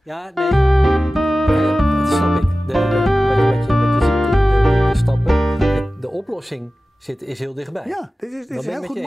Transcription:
0.37 F4
0.51 C2 G4
0.84 D#2 C4 D#4 G4
1.15 D#2 D#4
1.47 G2 C4 D#4 A#4
1.79 D2 D4
2.10 F2 D4 F4 A4
2.42 F2
2.74 A1 D4 F4 C5
2.91 F4
3.06 G1 G4
3.37 A#1 D4 G4 A#4
3.69 A#1 D4
4.01 D2 D4 F4 G4 A#4
4.32 G1 G4
4.64 A#1 D4 G4 A#4
4.95 A#1
5.28 D2 D4 G4 A#4
5.59 G1 D4 G4 B4

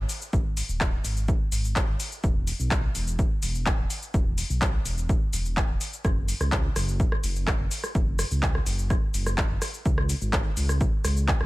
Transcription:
0.09 open hi-hat, shaker
0.22 shaker
0.33 G#1, kick, shaker
0.57 open hi-hat, shaker
0.69 D#1, shaker
0.81 kick, clap, shaker
1.05 G#1, open hi-hat, shaker
1.17 shaker
1.28 kick, shaker
1.52 G#1, open hi-hat, shaker
1.65 shaker
1.76 kick, clap, shaker
1.88 G#1
2.00 open hi-hat, shaker
2.12 shaker
2.24 E1, kick, shaker
2.47 open hi-hat, shaker
2.60 B1, shaker
2.71 kick, clap, shaker
2.95 E1, open hi-hat, shaker
3.07 shaker
3.19 kick, shaker
3.43 E1, open hi-hat, shaker
3.55 shaker
3.66 kick, clap, shaker
3.79 E1
3.90 open hi-hat, shaker
4.03 shaker
4.14 E1, kick, shaker
4.38 open hi-hat, shaker
4.50 B1, shaker
4.62 kick, clap, shaker
4.85 E1, open hi-hat, shaker
4.98 shaker
5.09 kick, shaker
5.33 E1, open hi-hat, shaker
5.46 shaker
5.57 kick, clap, shaker
5.69 E1
5.81 open hi-hat, shaker
5.93 shaker
6.05 F#1, kick, cross-stick, shaker
6.28 open hi-hat, shaker
6.41 C#2, cross-stick, shaker
6.52 kick, clap, shaker
6.76 F#1, cross-stick, open hi-hat, shaker
6.88 shaker
7.00 kick, shaker
7.12 cross-stick
7.24 F#1, open hi-hat, shaker
7.36 shaker
7.47 kick, cross-stick, clap, shaker
7.60 F#1
7.71 open hi-hat, shaker
7.84 cross-stick, shaker
7.95 F#1, kick, shaker
8.19 cross-stick, open hi-hat, shaker
8.31 C#2, shaker
8.43 kick, clap, shaker
8.55 cross-stick
8.66 F#1, open hi-hat, shaker
8.79 shaker
8.90 kick, cross-stick, shaker
9.14 F#1, open hi-hat, shaker
9.26 cross-stick, shaker
9.38 kick, clap, shaker
9.50 F#1
9.62 cross-stick, open hi-hat, shaker
9.74 shaker
9.86 C#2, kick, shaker
9.98 cross-stick
10.09 open hi-hat, shaker
10.22 G#1, shaker
10.33 kick, cross-stick, clap, shaker
10.57 C#2, open hi-hat, shaker
10.69 cross-stick, shaker
10.81 kick, shaker
11.04 C#2, cross-stick, open hi-hat, shaker
11.17 shaker
11.28 kick, clap, shaker
11.41 C#2, cross-stick

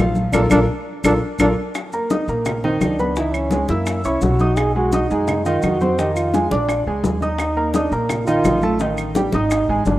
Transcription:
Already playing: A#1
0.00 F3 F4 F5
0.15 high bongo, high conga, maracas
0.33 A#1 D4 F4 A4 A#4, high bongo, high conga, claves, maracas
0.50 A#1 D4 F4 A4 A#4, high bongo, high conga, claves, maracas
1.04 A#1 D4 F4 A4 A#4, high bongo, high conga, claves, maracas
1.39 A#1 D4 F4 A4 A#4, high bongo, high conga, claves, maracas
1.75 high bongo, high conga, claves, maracas
1.92 A#3 A#4 A#5, high bongo, high conga, maracas
2.10 D#4 D#5 D#6, high bongo, high conga, maracas
2.28 A#1 A#3 A#4 A#5, high bongo, high conga, maracas
2.46 high bongo, high conga, low conga, claves, maracas
2.63 D#3 C4 D#4 D#5, high conga, low conga
2.81 C#2 D4, high bongo, low bongo, high conga, claves, maracas
2.99 B3 B4 B5, high bongo, high conga, maracas
3.16 E3 D#4 E4 E5, high bongo, high conga, maracas
3.33 C#4, high bongo, high conga, claves, maracas
3.51 G#3 G#4 G#5, high bongo, high conga, maracas
3.68 F#2 A#3 E4 E5 E6, high bongo, high conga, maracas
3.86 high bongo, high conga, claves, maracas
4.04 C2 C#4 E4 C#5 C#6, high conga, maracas
4.21 B1 F#4, high bongo, low bongo, high conga, maracas
4.39 D#4 D#5 D#6, high bongo, high conga, maracas
4.57 G#4, high bongo, high conga, claves, maracas
4.75 G#3 F#4 G#4 G#5, high bongo, high conga
4.92 D#4 D#5 D#6, high bongo, high conga, maracas
5.10 F#2 G#3 D#4 G#4 G#5, high bongo, high conga, maracas
5.27 high bongo, high conga, low conga, claves, maracas
5.45 D#3 D#4 F4 D#5, high conga, maracas
5.62 F2 F#4, high bongo, low bongo, high conga, claves, maracas
5.81 C4 C5 C6, high bongo, high conga, maracas
5.98 D#3 D#4 G4 D#5, high bongo, high conga, maracas
6.14 F4, high bongo, high conga, claves, maracas
6.34 G#3 G#4 G#5, high bongo, high conga, maracas
6.51 A#1 D4 D5 D6, high bongo, high conga, maracas
6.69 high bongo, high conga, claves, maracas
6.87 C#2 G#3 G#4 G#5, high conga
7.04 D#2, high bongo, low bongo, high conga, maracas
7.21 D#4 D#5 D#6, high bongo, high conga, maracas
7.38 high bongo, high conga, claves, maracas
7.57 A#3 A#4 A#5, high bongo, high conga
7.74 D4 D#4 D#5 D#6, high bongo, high conga, maracas
7.91 A#1 A#3 A#4 A#5, high bongo, high conga, maracas
8.09 high bongo, high conga, low conga, claves, maracas
8.26 D#3 D#4 F4 D#5, high conga, maracas
8.44 A1, high bongo, low bongo, high conga, claves, maracas
8.62 A3 A4 A5, high bongo, high conga, maracas
8.79 D#3 D#4 D#5, high bongo, high conga, maracas
8.97 high bongo, high conga, claves, maracas
9.15 G3 G4 G5, high bongo, high conga, maracas
9.32 G#1 D#4 D#5 D#6, high bongo, high conga, maracas
9.51 high bongo, high conga, claves, maracas
9.68 G#1 G#3 G#4 G#5, high conga
9.85 G1 D4, high bongo, low bongo, high conga, maracas

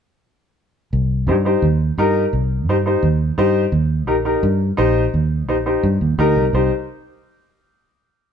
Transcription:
0.93 C2
1.27 G2 D#4 G4 C5
1.45 D#4 G4 C5
1.62 D#2
1.98 G2 D#4 G4 A#4
2.33 C2
2.67 G2 D#4 G4 C5
2.86 D#4 G4 C5
3.03 D#2
3.38 G2 D#4 G4 C5
3.72 D#2
4.07 A#1 D#4 G4 A#4
4.25 D#4 G4 A#4
4.43 G2
4.77 A#1 D#4 G4 C5
5.14 D#2
5.48 A#1 D#4 G4 C5
5.66 D#4 G4 C5
5.83 G2
6.01 D#2
6.18 D2 D#4 G4 A#4
6.36 C2
6.53 C2 D#4 G4 C5

